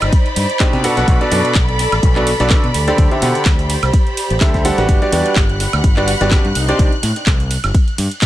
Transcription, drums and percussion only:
0.02 snare, closed hi-hat, high woodblock
0.13 kick, closed hi-hat, ride
0.26 closed hi-hat
0.36 closed hi-hat, open hi-hat, ride
0.50 closed hi-hat
0.60 kick, snare, clap, closed hi-hat, ride
0.73 snare, closed hi-hat
0.84 closed hi-hat, open hi-hat, ride
0.97 snare, closed hi-hat
1.08 kick, closed hi-hat, ride
1.21 closed hi-hat
1.32 closed hi-hat, open hi-hat, ride
1.45 closed hi-hat
1.55 kick, snare, clap, closed hi-hat, ride
1.69 closed hi-hat
1.79 snare, closed hi-hat, open hi-hat, ride
1.92 snare, closed hi-hat, high woodblock
2.03 kick, closed hi-hat, ride
2.16 clap, closed hi-hat
2.27 closed hi-hat, open hi-hat, ride
2.40 snare, closed hi-hat
2.50 kick, snare, clap, closed hi-hat, ride
2.64 closed hi-hat
2.74 closed hi-hat, open hi-hat, ride
2.88 closed hi-hat
2.98 kick, closed hi-hat, ride
3.11 closed hi-hat
3.22 snare, closed hi-hat, open hi-hat, ride
3.35 closed hi-hat
3.45 kick, snare, clap, closed hi-hat, ride
3.59 closed hi-hat
3.70 closed hi-hat, open hi-hat, ride
3.83 snare, closed hi-hat, high woodblock
3.93 kick, closed hi-hat, ride
4.07 closed hi-hat
4.17 closed hi-hat, open hi-hat, ride
4.30 closed hi-hat
4.41 kick, snare, clap, closed hi-hat, ride
4.54 kick, snare, closed hi-hat
4.65 closed hi-hat, open hi-hat, ride
4.78 snare, closed hi-hat
4.89 kick, closed hi-hat, ride
5.02 closed hi-hat
5.12 closed hi-hat, open hi-hat, ride
5.26 closed hi-hat
5.36 kick, snare, clap, closed hi-hat, ride
5.49 closed hi-hat
5.60 snare, closed hi-hat, open hi-hat, ride
5.73 snare, closed hi-hat, high woodblock
5.84 kick, closed hi-hat, ride
5.97 clap, closed hi-hat
6.08 closed hi-hat, open hi-hat, ride
6.21 snare, closed hi-hat
6.31 kick, snare, clap, closed hi-hat, ride
6.45 closed hi-hat
6.55 closed hi-hat, open hi-hat, ride
6.68 closed hi-hat
6.79 kick, closed hi-hat, ride
6.92 closed hi-hat
7.03 snare, closed hi-hat, open hi-hat, ride
7.16 closed hi-hat
7.26 kick, snare, clap, closed hi-hat, ride
7.40 closed hi-hat
7.51 closed hi-hat, open hi-hat, ride
7.64 snare, closed hi-hat, high woodblock
7.74 kick, closed hi-hat, ride
7.88 closed hi-hat
7.98 closed hi-hat, open hi-hat, ride
8.11 closed hi-hat
8.22 kick, snare, clap, closed hi-hat, ride

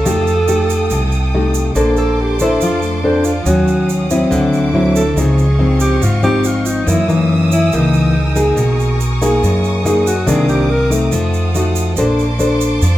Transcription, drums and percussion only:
0.06 shaker
0.27 shaker
0.48 shaker
0.70 shaker
0.90 shaker
1.12 shaker
1.54 shaker
1.76 shaker
1.97 shaker
2.39 shaker
2.61 shaker
2.82 shaker
3.24 shaker
3.46 shaker
3.68 shaker
3.89 shaker
4.10 shaker
4.32 shaker
4.53 shaker
4.96 shaker
5.17 shaker
5.38 shaker
5.80 shaker
6.02 shaker
6.23 shaker
6.44 shaker
6.65 shaker
6.88 shaker
7.09 shaker
7.52 shaker
7.72 shaker
7.93 shaker
8.36 shaker
8.57 shaker
8.80 shaker
9.00 shaker
9.22 shaker
9.44 shaker
9.64 shaker
9.86 shaker
10.07 shaker
10.27 shaker
10.49 shaker
10.91 shaker
11.12 shaker
11.34 shaker
11.55 shaker
11.76 shaker
11.97 shaker
12.19 shaker
12.39 shaker
12.61 shaker
12.82 shaker

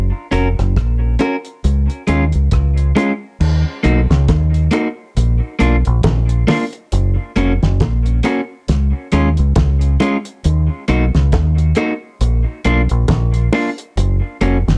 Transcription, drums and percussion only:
0.32 closed hi-hat
0.59 cross-stick, closed hi-hat
0.76 kick, cross-stick, closed hi-hat
1.19 closed hi-hat, high bongo, low bongo
1.45 closed hi-hat
1.64 closed hi-hat
1.90 closed hi-hat
2.08 closed hi-hat, high bongo
2.32 closed hi-hat
2.51 kick, cross-stick, closed hi-hat
2.77 closed hi-hat
2.96 closed hi-hat, high bongo, low bongo
3.40 crash
3.84 closed hi-hat
4.11 snare, closed hi-hat
4.28 kick, snare, closed hi-hat, high bongo
4.54 closed hi-hat
4.71 closed hi-hat, high bongo
5.17 closed hi-hat
5.60 closed hi-hat, high bongo
5.85 closed hi-hat
6.03 kick, snare, closed hi-hat, high bongo
6.29 closed hi-hat
6.48 snare, open hi-hat, high bongo, low bongo
6.73 closed hi-hat
6.92 closed hi-hat
7.36 closed hi-hat
7.63 snare, closed hi-hat
7.80 kick, snare, closed hi-hat, high bongo
8.06 closed hi-hat
8.23 closed hi-hat, high bongo
8.68 snare, closed hi-hat
9.12 closed hi-hat, high bongo
9.37 closed hi-hat
9.56 kick, snare, closed hi-hat, high bongo
9.81 closed hi-hat
10.00 closed hi-hat, high bongo, low bongo
10.25 closed hi-hat
10.44 closed hi-hat
10.88 closed hi-hat
11.15 snare, closed hi-hat
11.32 kick, snare, closed hi-hat, high bongo
11.58 closed hi-hat
11.75 closed hi-hat, high bongo
12.21 closed hi-hat
12.65 closed hi-hat, high bongo
12.89 closed hi-hat
13.08 kick, snare, closed hi-hat, high bongo
13.34 closed hi-hat
13.53 open hi-hat, high bongo, low bongo
13.78 closed hi-hat
13.97 closed hi-hat
14.41 closed hi-hat, high bongo
14.68 snare, closed hi-hat

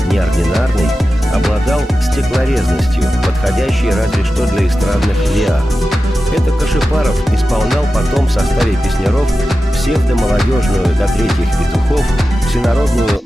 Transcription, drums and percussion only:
0.10 kick, closed hi-hat, shaker
0.22 closed hi-hat
0.33 open hi-hat, shaker
0.44 closed hi-hat, shaker
0.55 kick, clap, closed hi-hat, shaker
0.66 closed hi-hat
0.78 open hi-hat, shaker
0.89 closed hi-hat, shaker
1.00 kick, closed hi-hat, shaker
1.11 closed hi-hat
1.22 open hi-hat, shaker
1.34 closed hi-hat, shaker
1.45 kick, clap, closed hi-hat, shaker
1.56 closed hi-hat
1.67 open hi-hat, shaker
1.78 closed hi-hat, shaker
1.90 kick, closed hi-hat, shaker
2.01 closed hi-hat
2.12 open hi-hat, shaker
2.23 closed hi-hat, shaker
2.34 kick, clap, closed hi-hat, shaker
2.46 closed hi-hat
2.57 open hi-hat, shaker
2.68 closed hi-hat, shaker
2.79 kick, closed hi-hat, shaker
2.90 closed hi-hat
3.01 open hi-hat, shaker
3.13 closed hi-hat, shaker
3.24 kick, clap, closed hi-hat, shaker
3.35 closed hi-hat
3.46 open hi-hat, shaker
3.57 closed hi-hat, shaker
3.69 kick, closed hi-hat, shaker
3.80 closed hi-hat
3.91 open hi-hat, shaker
4.02 closed hi-hat, shaker
4.13 kick, clap, closed hi-hat, shaker
4.25 closed hi-hat
4.36 open hi-hat, shaker
4.47 closed hi-hat, shaker
4.58 kick, closed hi-hat, shaker
4.69 closed hi-hat
4.81 open hi-hat, shaker
4.92 clap, closed hi-hat, shaker
5.03 kick, clap, closed hi-hat, shaker
5.14 closed hi-hat
5.25 open hi-hat, shaker
5.37 closed hi-hat, shaker
5.48 kick, closed hi-hat, shaker
5.59 closed hi-hat
5.70 open hi-hat, shaker
5.81 closed hi-hat, shaker
5.93 kick, clap, closed hi-hat, shaker
6.04 closed hi-hat
6.15 open hi-hat, shaker
6.26 closed hi-hat, shaker
6.37 kick, closed hi-hat, shaker
6.48 closed hi-hat
6.60 open hi-hat, shaker
6.71 closed hi-hat, shaker
6.82 kick, clap, closed hi-hat, shaker
6.93 closed hi-hat
7.04 open hi-hat, shaker
7.16 closed hi-hat, shaker
7.27 kick, closed hi-hat, shaker
7.38 closed hi-hat
7.49 open hi-hat, shaker
7.60 closed hi-hat, shaker
7.72 kick, clap, closed hi-hat, shaker
7.83 closed hi-hat
7.94 open hi-hat, shaker
8.05 closed hi-hat, shaker
8.16 kick, closed hi-hat, shaker
8.28 closed hi-hat
8.39 open hi-hat, shaker
8.50 closed hi-hat, shaker
8.61 kick, clap, closed hi-hat, shaker
8.72 closed hi-hat
8.84 open hi-hat, shaker
8.95 closed hi-hat, shaker
9.06 kick, closed hi-hat, shaker
9.17 closed hi-hat
9.28 open hi-hat, shaker
9.39 closed hi-hat, shaker
9.51 kick, clap, closed hi-hat, shaker
9.62 closed hi-hat
9.73 open hi-hat, shaker
9.84 closed hi-hat, shaker
9.95 kick, closed hi-hat, shaker
10.07 closed hi-hat
10.18 open hi-hat, shaker
10.29 closed hi-hat, shaker
10.40 kick, clap, closed hi-hat, shaker
10.51 closed hi-hat
10.63 open hi-hat, shaker
10.74 closed hi-hat, shaker
10.85 kick, closed hi-hat, shaker
10.96 closed hi-hat
11.07 open hi-hat, shaker
11.19 closed hi-hat, shaker
11.30 kick, clap, closed hi-hat, shaker
11.41 closed hi-hat
11.52 open hi-hat, shaker
11.63 closed hi-hat, shaker
11.75 kick, closed hi-hat, shaker
11.86 closed hi-hat
11.97 open hi-hat, shaker
12.08 closed hi-hat, shaker
12.19 kick, clap, closed hi-hat, shaker
12.31 closed hi-hat
12.42 open hi-hat, shaker
12.53 closed hi-hat, shaker
12.64 kick, closed hi-hat, shaker
12.75 closed hi-hat
12.86 open hi-hat, shaker
12.98 closed hi-hat, shaker
13.09 kick, clap, closed hi-hat, shaker

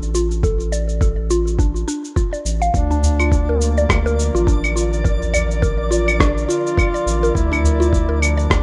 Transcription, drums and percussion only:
0.02 shaker
0.15 shaker
0.31 shaker
0.43 kick, shaker
0.60 shaker
0.73 shaker
0.89 shaker
1.01 kick, shaker
1.30 shaker
1.47 shaker
1.59 kick, shaker
1.76 shaker
1.88 shaker
2.04 shaker
2.16 kick, shaker
2.34 shaker
2.46 shaker
2.62 shaker
2.74 kick, shaker
2.91 udu, shaker
3.03 udu, shaker
3.20 claves, shaker
3.32 kick, shaker
3.61 shaker
3.77 shaker
3.89 kick, cross-stick, claves, shaker
4.07 shaker
4.19 shaker
4.36 shaker
4.47 kick, shaker
4.64 claves, shaker
4.77 shaker
4.93 shaker
5.05 kick, shaker
5.21 udu, shaker
5.34 udu, claves, shaker
5.51 shaker
5.62 kick, shaker
5.92 shaker
6.08 claves, shaker
6.20 kick, cross-stick, shaker
6.38 shaker
6.50 shaker
6.67 shaker
6.78 kick, claves, shaker
6.95 shaker
7.07 shaker
7.24 shaker
7.35 kick, shaker
7.51 udu, claves, shaker
7.64 udu, shaker
7.82 shaker
7.93 kick, shaker
8.22 claves, shaker
8.39 shaker
8.50 kick, cross-stick, shaker

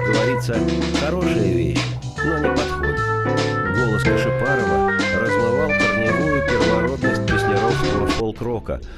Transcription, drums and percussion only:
0.13 snare, closed hi-hat
0.53 kick, open hi-hat
0.67 snare
0.80 snare
0.94 snare, closed hi-hat
1.21 open hi-hat
1.35 kick, open hi-hat
1.76 snare, closed hi-hat
2.02 open hi-hat
2.16 kick, open hi-hat
2.56 snare, closed hi-hat
2.97 kick, open hi-hat
3.37 snare, closed hi-hat
3.78 kick, open hi-hat
4.05 kick, ride
4.45 open hi-hat
4.59 kick, open hi-hat
4.99 snare, closed hi-hat
5.25 open hi-hat
5.39 kick, open hi-hat
5.80 snare, closed hi-hat
6.06 open hi-hat
6.20 kick, open hi-hat
6.47 snare
6.60 snare, closed hi-hat
6.87 open hi-hat
7.01 kick, open hi-hat
7.28 kick, ride
7.55 snare
7.68 snare, open hi-hat
7.83 snare
8.09 snare

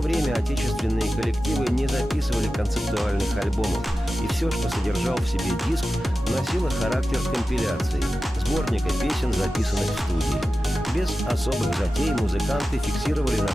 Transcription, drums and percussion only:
0.02 closed hi-hat
0.13 open hi-hat
0.24 closed hi-hat
0.35 kick, closed hi-hat
0.46 closed hi-hat
0.57 open hi-hat
0.68 closed hi-hat
0.79 kick, closed hi-hat
0.90 closed hi-hat
1.01 open hi-hat
1.12 closed hi-hat
1.23 kick, closed hi-hat
1.34 closed hi-hat
1.45 open hi-hat
1.56 closed hi-hat
1.67 kick, closed hi-hat
1.78 closed hi-hat
1.89 open hi-hat
2.00 closed hi-hat
2.11 kick, closed hi-hat
2.21 closed hi-hat
2.32 open hi-hat
2.43 closed hi-hat
2.54 kick, closed hi-hat
2.65 closed hi-hat
2.76 open hi-hat
2.87 closed hi-hat
2.98 kick, clap, closed hi-hat
3.09 closed hi-hat
3.20 open hi-hat
3.31 closed hi-hat
3.42 kick, closed hi-hat
3.53 closed hi-hat
3.64 open hi-hat
3.75 closed hi-hat
3.86 kick, clap, closed hi-hat
3.97 closed hi-hat
4.08 open hi-hat
4.18 closed hi-hat
4.29 kick, closed hi-hat
4.40 closed hi-hat
4.51 open hi-hat
4.62 closed hi-hat
4.73 kick, clap, closed hi-hat
4.84 closed hi-hat
4.95 open hi-hat
5.06 closed hi-hat
5.17 kick, closed hi-hat
5.28 closed hi-hat
5.39 open hi-hat
5.50 closed hi-hat
5.61 kick, clap, closed hi-hat
5.72 closed hi-hat
5.83 open hi-hat
5.94 closed hi-hat
6.05 kick, closed hi-hat
6.16 closed hi-hat
6.27 open hi-hat
6.37 closed hi-hat
6.48 kick, clap, closed hi-hat
6.59 closed hi-hat
6.70 open hi-hat
6.81 closed hi-hat
6.92 kick, closed hi-hat
7.03 closed hi-hat
7.14 open hi-hat
7.25 closed hi-hat
7.36 kick, clap, closed hi-hat
7.47 closed hi-hat
7.58 open hi-hat
7.69 closed hi-hat
7.80 kick, closed hi-hat
7.91 closed hi-hat
8.02 open hi-hat
8.13 closed hi-hat
8.24 kick, clap, closed hi-hat
8.35 closed hi-hat
8.46 open hi-hat
8.56 closed hi-hat
8.67 kick, closed hi-hat
8.78 closed hi-hat
8.89 open hi-hat
9.00 closed hi-hat
9.11 kick, clap, closed hi-hat
9.22 closed hi-hat
9.33 open hi-hat
9.44 closed hi-hat
9.55 kick, closed hi-hat, crash
9.66 closed hi-hat
9.77 open hi-hat
9.88 closed hi-hat
9.99 kick, clap, closed hi-hat
10.10 closed hi-hat
10.21 open hi-hat
10.32 closed hi-hat
10.43 kick, closed hi-hat
10.53 closed hi-hat
10.64 open hi-hat
10.75 closed hi-hat
10.86 kick, clap, closed hi-hat
10.97 closed hi-hat
11.08 open hi-hat
11.19 closed hi-hat
11.30 kick, closed hi-hat
11.41 closed hi-hat
11.52 open hi-hat
11.63 closed hi-hat
11.74 kick, clap, closed hi-hat
11.85 closed hi-hat
11.96 open hi-hat
12.07 closed hi-hat
12.18 kick, closed hi-hat
12.29 closed hi-hat
12.40 open hi-hat
12.51 closed hi-hat
12.62 kick, clap, closed hi-hat
12.73 closed hi-hat
12.83 open hi-hat
12.94 closed hi-hat
13.05 kick, closed hi-hat
13.16 closed hi-hat
13.27 open hi-hat
13.38 closed hi-hat
13.49 kick, clap, closed hi-hat

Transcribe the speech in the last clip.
время отечественные коллективы не записывали концептуальных альбомов, и все, что содержал в себе диск, носило характер компиляции, сборника песен, записанных в студии. Без особых затей музыканты фиксировали на